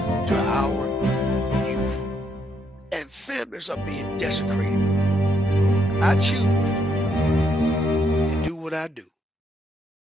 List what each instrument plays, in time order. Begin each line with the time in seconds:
Already playing: french horn section A3 F4, violin section C5
0.06 double bass section F1, cello section F2, viola section A3, violin section D#4
0.30 cello section C2, double bass section C2, viola section G3, french horn section G3 E4, violin section E4 C5
0.54 cello section C2, double bass section C2, viola section G3, violin section D4
1.02 cello section C2, double bass section C2, viola section G3, violin section E4
1.27 cello section C2, double bass section C2, viola section G3, violin section D4
1.51 cello section C2, double bass section C2, viola section G3, violin section E4
1.76 cello section C2, double bass section C2, viola section G3, violin section D4
3.72 double bass section G1, cello section G2, viola section A#3, french horn section A#3 G4, violin section G4 D5
3.98 viola section A#3, violin section G4 D5
4.21 double bass section G1, cello section G2, viola section A#3, violin section G4 D5
4.46 viola section A#3, violin section G4 D5
4.69 double bass section G1, cello section G2, viola section A#3, violin section G4 D5
4.94 viola section A#3, violin section G4 D5
5.18 viola section A#3, violin section G4 D5
5.42 double bass section G1, cello section G2, viola section A#3, violin section G4 D5
5.66 viola section A#3, violin section G4 D5
5.90 double bass section G1, cello section G2, viola section A#3, violin section G4 D5
6.13 viola section A#3, violin section G4 D5
6.37 double bass section G1, cello section G2, viola section A#3, violin section G4 D5
6.61 viola section A#3, violin section G4 D5
6.85 viola section A#3, violin section G4 D5
7.10 cello section D#2, double bass section D#2, viola section A#3, french horn section A#3 G4, violin section G4 D#5
7.33 viola section A#3, violin section G4 D#5
7.58 cello section D#2, double bass section D#2, viola section A#3, violin section G4 D#5
7.81 viola section A#3, violin section G4 D#5
8.05 cello section D#2, double bass section D#2, viola section A#3, violin section G4 D#5
8.30 viola section A#3, violin section G4 D#5